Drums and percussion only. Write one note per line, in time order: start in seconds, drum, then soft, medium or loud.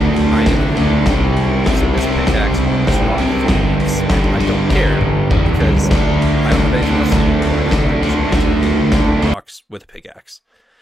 0.16 ride medium
0.46 kick loud
0.46 snare loud
0.46 ride loud
0.77 ride medium
1.06 kick loud
1.06 snare loud
1.06 ride loud
1.37 ride medium
1.66 kick loud
1.66 snare loud
1.66 ride loud
1.97 ride medium
2.27 kick loud
2.27 snare loud
2.27 ride loud
2.57 ride medium
2.87 kick loud
2.87 snare loud
2.87 ride loud
3.18 ride medium
3.48 kick loud
3.48 snare loud
3.48 ride loud
3.80 ride medium
4.10 kick loud
4.10 snare loud
4.10 ride loud
4.40 ride medium
4.70 kick loud
4.70 snare medium
5.01 high tom medium
5.31 kick loud
5.31 mid tom medium
5.46 mid tom medium
5.61 floor tom loud
5.77 floor tom medium
5.91 kick loud
5.91 snare loud
5.91 crash loud
6.22 ride medium
6.52 kick loud
6.52 snare loud
6.52 ride loud
6.82 ride medium
7.12 kick loud
7.12 snare loud
7.12 ride loud
7.42 ride medium
7.71 kick loud
7.71 snare loud
7.71 ride loud
8.03 ride medium
8.32 kick loud
8.32 snare loud
8.32 ride loud
8.63 ride medium
8.92 kick loud
8.92 snare loud
8.92 ride loud
9.22 ride medium